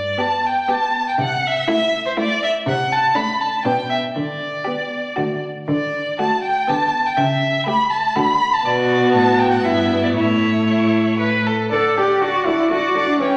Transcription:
0.00 0.21 D5 medium
0.18 0.56 B3 soft
0.18 0.56 G4 soft
0.18 0.48 A5 medium
0.46 0.71 G5 medium
0.68 1.06 B3 soft
0.68 1.06 G4 soft
0.68 1.07 A5 medium
1.08 1.13 G5 medium
1.18 1.58 C3 medium
1.18 1.48 F#5 medium
1.47 1.70 E5 medium
1.68 2.05 A3 medium
1.68 2.05 E4 medium
1.68 2.06 E5 medium
2.06 2.11 C5 medium
2.17 2.54 A3 medium
2.17 2.54 E4 medium
2.17 2.42 D5 medium
2.44 2.52 E5 medium
2.66 3.05 C3 medium
2.66 2.94 F#5 medium
2.92 3.17 A5 medium
3.15 3.53 A3 medium
3.15 3.52 D4 medium
3.15 3.42 B5 medium
3.41 3.65 A5 medium
3.65 4.05 B2 medium
3.65 4.03 B3 medium
3.65 4.02 D4 soft
3.65 3.89 G5 medium
3.90 3.98 E5 medium
4.16 4.56 D3 medium
4.16 5.41 D5 soft
4.65 5.04 B3 soft
4.65 5.03 G4 soft
5.16 5.57 D3 medium
5.16 5.55 A3 soft
5.16 5.55 F#4 soft
5.68 6.08 D3 medium
5.68 6.15 D5 medium
6.19 6.56 A3 medium
6.19 6.56 F#4 soft
6.19 6.43 A5 medium
6.43 6.71 G5 medium
6.68 7.08 D3 medium
6.68 7.05 B3 soft
6.68 7.06 G4 medium
6.68 7.07 A5 medium
7.06 7.18 G5 medium
7.17 7.57 C#3 medium
7.17 7.66 E5 medium
7.67 8.03 A3 medium
7.67 8.04 G4 medium
7.67 7.92 B5 medium
7.90 8.17 A5 medium
8.16 8.55 D3 medium
8.16 8.52 A3 medium
8.16 8.52 F#4 medium
8.16 8.55 B5 medium
8.53 8.67 A5 medium
8.65 9.15 B2 medium
8.65 9.60 B3 medium
8.65 9.66 F#4 medium
8.65 9.13 D5 medium
9.14 9.64 A2 medium
9.14 9.41 A5 medium
9.39 9.53 G5 medium
9.51 9.65 F#5 medium
9.64 10.14 G2 medium
9.64 10.18 B3 medium
9.64 10.16 E4 medium
9.64 10.02 E5 medium
10.03 10.08 D5 medium
10.15 11.48 A2 medium
10.15 11.52 A3 medium
10.15 10.62 E4 soft
10.15 11.17 C#5 medium
10.67 11.16 E4 medium
11.19 11.48 B4 medium
11.47 11.71 A4 soft
11.72 11.80 D3 soft
11.72 11.99 A4 medium
11.72 11.96 D5 soft
11.72 11.96 F#5 soft
11.96 12.04 D3 soft
11.96 12.23 G4 medium
11.96 12.22 D5 soft
11.96 12.21 F#5 soft
12.22 12.30 D3 soft
12.22 12.47 F#4 medium
12.22 12.46 D5 soft
12.22 12.47 F#5 soft
12.46 12.55 D3 soft
12.46 12.70 E4 medium
12.46 12.71 D5 soft
12.46 12.71 F#5 soft
12.71 12.79 D3 soft
12.71 13.07 F#4 medium
12.71 12.96 D5 soft
12.71 12.96 F#5 soft
12.95 13.03 D3 soft
12.95 13.20 D5 soft
12.95 13.21 F#5 soft
13.08 13.20 D4 medium
13.21 13.29 E3 medium
13.21 13.37 C#4 medium
13.21 13.37 C#5 soft
13.21 13.37 G5 soft

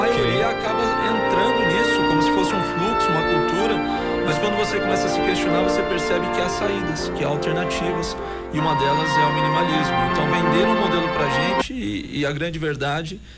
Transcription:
0.00 0.99 A#1 medium
0.00 2.46 A#1 medium
0.00 2.46 A#2 medium
0.00 2.45 D3 medium
0.00 0.52 C4 soft
0.00 2.46 C4 medium
0.00 0.67 G4 loud
0.00 0.29 A#4 medium
0.00 0.65 G5 medium
0.30 0.67 C5 medium
0.30 0.88 D5 medium
0.65 1.25 D4 medium
0.65 1.03 F4 medium
0.65 1.03 A4 medium
0.65 1.03 A5 loud
1.02 2.46 A#1 medium
1.02 1.75 G4 medium
1.02 2.49 A#4 loud
1.02 2.49 A#5 loud
1.40 1.98 C4 medium
1.74 2.49 D4 medium
1.74 2.35 D5 medium
2.12 2.50 D4 medium
2.48 3.93 A#1 medium
2.48 6.97 A#1 medium
2.48 6.96 A#2 medium
2.48 6.96 D3 medium
2.48 5.42 F3 medium
2.48 6.96 D4 medium
2.48 2.86 F4 medium
2.48 3.63 A4 loud
2.48 3.58 A5 loud
2.85 3.45 D4 soft
2.85 3.23 G4 medium
3.21 3.59 F4 medium
3.21 3.82 D5 medium
3.58 3.96 D4 medium
3.58 4.19 F4 medium
3.58 3.98 G4 medium
3.58 3.97 G5 medium
3.96 4.56 F2 medium
3.96 5.11 F4 medium
3.96 4.34 A#4 medium
3.96 5.09 F5 medium
4.33 4.94 D4 medium
4.33 4.71 A4 medium
4.70 5.08 G4 medium
4.70 5.31 D5 soft
5.08 5.45 F4 medium
5.08 5.46 F4 medium
5.08 5.47 G4 medium
5.08 5.46 G5 loud
5.44 6.96 A#1 medium
5.44 8.33 G3 medium
5.44 6.96 A#3 medium
5.44 6.63 F4 medium
5.44 5.84 A#4 medium
5.44 6.57 F5 medium
5.83 6.45 D4 soft
5.83 6.21 A4 medium
6.19 6.59 G4 medium
6.19 6.84 D5 soft
6.60 7.00 D4 medium
6.60 7.00 F4 medium
6.60 7.01 G4 medium
6.60 7.00 D5 medium
6.99 8.34 F1 medium
6.99 7.69 F2 medium
6.99 8.53 F2 medium
6.99 8.32 F3 medium
6.99 8.33 A3 medium
6.99 7.77 C4 medium
6.99 8.33 C4 medium
6.99 8.17 A4 medium
6.99 7.79 C5 medium
7.40 8.03 C4 soft
7.78 8.15 G2 medium
7.78 8.42 A4 soft
8.18 8.57 F2 medium
8.18 8.57 G4 soft
8.56 11.55 F2 medium
8.56 10.05 F2 medium
8.56 11.54 F3 medium
8.56 9.67 A#3 medium
8.56 11.62 C4 medium
8.56 11.54 F4 medium
8.56 9.67 A#4 medium
8.56 9.66 A#5 loud
8.56 11.54 C6 medium
8.96 9.56 C4 soft
9.35 9.94 C5 medium
9.69 10.08 G3 medium
9.69 10.32 F4 medium
9.69 10.08 G4 medium
9.69 10.08 G5 medium
10.07 10.69 C3 medium
10.07 11.21 A3 medium
10.07 11.22 A4 medium
10.07 11.20 A5 medium
10.47 11.06 C4 medium
10.84 11.44 C5 medium
11.21 11.59 A#3 medium
11.21 11.59 F4 medium
11.21 11.59 A#4 loud
11.21 11.59 A#5 loud
11.57 11.62 G3 medium
11.57 11.62 C6 loud

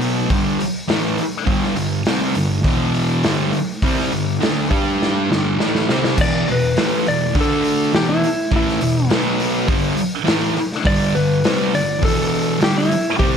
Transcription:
0.00 0.29 B2 loud
0.00 0.30 F#3 loud
0.00 0.30 B3 loud
0.00 open hi-hat medium
0.29 0.58 G2 loud
0.29 0.59 D3 loud
0.29 0.59 G3 loud
0.29 kick loud
0.29 open hi-hat medium
0.59 muted distorted electric guitar stroke medium
0.59 open hi-hat medium
0.88 1.17 A2 medium
0.88 1.18 E3 loud
0.88 1.18 A3 medium
0.88 snare loud
0.88 open hi-hat medium
1.18 muted distorted electric guitar stroke medium
1.18 open hi-hat medium
1.46 1.75 G2 loud
1.46 1.75 D3 loud
1.46 1.76 G3 loud
1.46 kick loud
1.46 open hi-hat medium
1.63 snare soft
1.76 2.00 G2 medium
1.76 2.00 D3 medium
1.76 open hi-hat medium
2.05 2.35 C3 medium
2.05 2.35 G3 loud
2.05 2.36 C4 loud
2.05 snare loud
2.05 open hi-hat medium
2.35 2.59 G2 medium
2.35 2.60 D3 medium
2.35 open hi-hat medium
2.64 3.23 E2 loud
2.64 3.24 B2 loud
2.64 3.24 E3 loud
2.64 kick loud
2.64 open hi-hat medium
2.94 open hi-hat medium
3.23 3.53 G2 loud
3.23 3.53 D3 loud
3.23 3.54 G3 loud
3.23 snare loud
3.23 open hi-hat medium
3.53 muted distorted electric guitar stroke medium
3.53 open hi-hat medium
3.82 4.11 C3 loud
3.82 4.12 G3 loud
3.82 4.12 C4 loud
3.82 kick loud
3.82 open hi-hat medium
3.99 snare soft
4.12 4.36 G2 medium
4.12 4.36 D3 medium
4.12 open hi-hat medium
4.40 4.69 D3 medium
4.40 4.69 A3 medium
4.40 4.69 D4 loud
4.40 snare loud
4.40 open hi-hat medium
4.70 5.28 G3 medium
4.70 5.28 D4 medium
4.70 5.29 G4 loud
4.70 kick loud
4.70 open hi-hat medium
5.02 snare medium
5.30 5.58 G2 medium
5.30 5.59 D3 medium
5.30 5.59 G3 loud
5.30 snare medium
5.59 5.88 A2 medium
5.59 5.88 E3 loud
5.59 5.88 A3 loud
5.59 snare medium
5.75 snare medium
5.89 6.17 C3 medium
5.89 6.17 G3 medium
5.89 6.17 C4 medium
5.89 snare loud
6.04 snare medium
6.18 6.46 E2 loud
6.18 6.46 B2 loud
6.18 6.46 E3 loud
6.18 6.48 D5 loud
6.18 kick loud
6.18 crash loud
6.47 6.70 E2 medium
6.47 6.71 B2 medium
6.47 open hi-hat medium
6.52 7.06 B4 medium
6.77 7.05 A2 medium
6.77 7.06 E3 loud
6.77 7.06 A3 loud
6.77 snare loud
6.77 open hi-hat medium
7.06 7.29 E2 medium
7.06 7.30 B2 medium
7.06 7.35 D5 medium
7.06 open hi-hat medium
7.35 7.93 D3 loud
7.35 7.93 A3 loud
7.35 7.93 D4 loud
7.35 kick loud
7.35 open hi-hat medium
7.41 7.95 A4 loud
7.64 open hi-hat medium
7.93 8.21 E2 medium
7.93 8.22 B2 loud
7.93 8.22 E3 loud
7.93 8.09 G4 loud
7.93 snare loud
7.93 open hi-hat medium
8.09 8.51 E4 loud
8.23 muted distorted electric guitar stroke medium
8.23 open hi-hat medium
8.52 8.80 A2 loud
8.52 8.80 E3 loud
8.52 8.81 A3 loud
8.52 kick loud
8.52 open hi-hat medium
8.56 9.11 E4 medium
8.68 snare soft
8.81 9.04 E2 medium
8.81 9.05 B2 medium
8.81 open hi-hat medium
9.10 9.67 B2 medium
9.10 9.68 F#3 loud
9.10 9.69 B3 loud
9.10 snare loud
9.10 open hi-hat medium
9.40 open hi-hat medium
9.67 9.96 G2 loud
9.67 9.97 D3 loud
9.67 9.97 G3 loud
9.67 kick loud
9.67 open hi-hat medium
9.96 muted distorted electric guitar stroke medium
9.96 open hi-hat medium
10.25 10.54 A2 medium
10.25 10.55 E3 loud
10.25 10.55 A3 loud
10.25 snare loud
10.25 open hi-hat medium
10.56 muted distorted electric guitar stroke medium
10.56 open hi-hat medium
10.72 snare soft
10.85 11.14 G2 loud
10.85 11.14 D3 loud
10.85 11.14 G3 loud
10.85 11.15 D5 loud
10.85 kick loud
10.85 open hi-hat medium
11.15 11.38 G2 medium
11.15 11.38 D3 medium
11.15 11.72 B4 medium
11.15 open hi-hat medium
11.44 11.73 C3 loud
11.44 11.73 G3 loud
11.44 11.73 C4 loud
11.44 snare loud
11.44 open hi-hat loud
11.73 11.97 G2 medium
11.73 11.97 D3 medium
11.73 12.02 D5 medium
11.73 open hi-hat medium
12.01 12.59 E2 loud
12.01 12.60 B2 loud
12.01 12.60 E3 loud
12.01 12.60 A4 medium
12.01 kick loud
12.01 open hi-hat loud
12.33 open hi-hat medium
12.60 12.89 G2 medium
12.60 12.89 D3 loud
12.60 12.89 G3 loud
12.60 snare loud
12.60 open hi-hat medium
12.64 12.77 G4 medium
12.78 13.19 E4 loud
12.91 muted distorted electric guitar stroke medium
12.91 open hi-hat medium
13.19 13.37 C3 loud
13.19 13.37 G3 loud
13.19 13.37 C4 loud
13.19 13.37 G4 loud
13.19 kick loud
13.19 open hi-hat medium

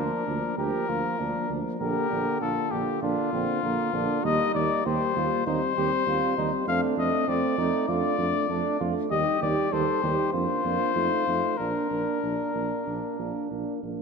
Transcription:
0.00 0.10 D2 soft
0.00 0.27 F3 soft
0.00 0.27 A#3 soft
0.00 0.57 D4 soft
0.00 0.56 A#4 medium
0.27 0.41 D2 soft
0.27 0.57 F3 soft
0.27 0.57 A#3 soft
0.57 0.71 D2 soft
0.57 0.87 F3 soft
0.57 0.88 A#3 soft
0.57 0.90 G4 medium
0.57 1.51 A#4 medium
0.88 1.02 D2 soft
0.88 1.19 F3 soft
0.88 1.19 A#3 soft
0.88 1.21 F4 soft
1.19 1.33 D2 soft
1.19 1.48 F3 soft
1.19 1.50 A#3 soft
1.19 1.59 D4 soft
1.49 1.63 D2 soft
1.49 1.79 F3 soft
1.49 1.80 A#3 soft
1.80 1.94 A#1 medium
1.80 2.09 D3 soft
1.80 2.10 A#3 soft
1.80 2.43 G4 medium
1.80 2.38 A#4 medium
2.10 2.25 A#1 medium
2.10 2.41 D3 soft
2.10 2.41 A#3 soft
2.41 2.55 A#1 soft
2.41 2.71 D3 soft
2.41 2.72 A#3 soft
2.41 3.02 F4 soft
2.41 2.73 A4 medium
2.71 2.85 A#1 soft
2.71 3.02 D3 soft
2.71 3.02 A#3 soft
2.71 3.02 G4 medium
3.02 3.16 A#1 medium
3.02 3.32 D3 soft
3.02 3.33 A#3 soft
3.02 3.32 D4 soft
3.02 4.26 F4 medium
3.32 3.46 A#1 medium
3.32 3.62 D3 soft
3.32 3.63 A#3 soft
3.32 3.62 C4 soft
3.63 3.77 A#1 soft
3.63 3.92 D3 soft
3.63 3.96 A#3 medium
3.63 3.93 A#3 soft
3.93 4.07 A#1 medium
3.93 4.22 D3 soft
3.93 4.24 A#3 soft
3.93 4.25 D4 medium
4.23 4.38 D#2 medium
4.23 4.54 G3 medium
4.23 4.54 A#3 medium
4.23 4.87 D#4 medium
4.23 4.54 D#5 medium
4.54 4.68 D#2 medium
4.54 4.85 G3 soft
4.54 4.85 A#3 soft
4.54 4.85 D5 medium
4.85 4.99 D#2 medium
4.85 5.15 G3 soft
4.85 5.16 A#3 soft
4.85 5.16 G4 medium
4.85 5.46 C5 medium
5.15 5.30 D#2 medium
5.15 5.45 G3 soft
5.15 5.46 A#3 soft
5.15 5.46 F4 medium
5.46 5.60 D#2 medium
5.46 5.76 G3 soft
5.46 5.76 C4 soft
5.46 5.60 D#4 soft
5.46 6.65 C5 medium
5.76 5.91 D#2 medium
5.76 6.06 G3 soft
5.76 6.07 C4 soft
5.76 5.90 G4 soft
6.07 6.20 D#2 soft
6.07 6.37 G3 soft
6.07 6.37 C4 soft
6.07 6.37 F4 medium
6.37 6.51 D#2 medium
6.37 6.67 G3 soft
6.37 6.67 C4 soft
6.37 6.51 D#4 medium
6.67 6.81 F2 medium
6.67 6.97 A3 soft
6.67 6.97 C4 medium
6.67 7.27 D4 medium
6.67 6.82 F5 medium
6.97 7.11 F2 medium
6.97 7.28 A3 soft
6.97 7.28 C4 soft
6.97 7.30 D#5 medium
7.27 7.41 F2 soft
7.27 7.58 A3 soft
7.27 7.60 C4 soft
7.27 7.58 C4 soft
7.27 7.88 D5 medium
7.57 7.71 F2 soft
7.57 7.88 A3 soft
7.57 7.88 C4 soft
7.57 7.90 D#4 medium
7.88 8.02 F2 medium
7.88 8.18 A3 soft
7.88 8.17 D4 soft
7.88 8.28 F4 soft
7.88 8.81 D5 medium
8.18 8.32 F2 medium
8.18 8.49 A3 soft
8.18 8.48 D4 medium
8.49 8.63 F2 soft
8.49 8.80 A3 soft
8.49 8.79 D4 soft
8.49 8.78 D4 medium
8.80 8.94 F2 medium
8.80 9.10 A3 soft
8.80 9.10 D4 soft
8.80 8.94 F4 soft
9.10 9.25 D#2 soft
9.10 9.41 G3 soft
9.10 9.40 D#4 medium
9.10 9.71 G4 medium
9.10 9.39 D#5 medium
9.41 9.56 D#2 soft
9.41 9.71 G3 soft
9.41 9.71 D#4 soft
9.41 9.74 D5 medium
9.72 9.86 D#2 soft
9.72 10.02 G3 soft
9.72 10.02 D#4 soft
9.72 10.04 A4 medium
9.72 10.32 C5 medium
10.03 10.17 D#2 soft
10.03 10.32 G3 soft
10.03 10.33 D#4 soft
10.03 10.33 G4 medium
10.33 10.47 F2 soft
10.33 10.64 A#3 soft
10.33 10.64 D4 soft
10.33 11.56 F4 medium
10.33 11.59 C5 medium
10.64 10.78 F2 soft
10.64 10.95 A#3 soft
10.64 10.95 D4 soft
10.95 11.10 F2 soft
10.95 11.26 A3 soft
10.95 11.26 D#4 soft
11.27 11.41 F2 soft
11.27 11.58 A3 soft
11.27 11.58 D#4 soft
11.57 11.73 A#1 soft
11.57 11.90 A#3 soft
11.57 13.80 D4 soft
11.57 11.90 D4 soft
11.57 13.51 A#4 medium
11.90 12.05 A#1 soft
11.90 12.22 A#3 soft
11.90 12.22 D4 soft
12.23 12.37 A#1 soft
12.23 12.54 A#3 soft
12.23 12.54 D4 soft
12.54 12.69 A#1 soft
12.54 12.86 A#3 soft
12.54 12.86 D4 soft
12.87 13.02 A#1 soft
12.87 13.18 A#3 soft
12.87 13.18 D4 soft
13.19 13.34 A#1 soft
13.19 13.50 A#3 soft
13.19 13.50 D4 soft
13.51 13.66 A#1 soft
13.51 13.82 A#3 soft
13.51 13.82 D4 soft
13.83 13.97 A#1 soft
13.83 14.01 A#3 soft
13.83 14.01 D4 soft

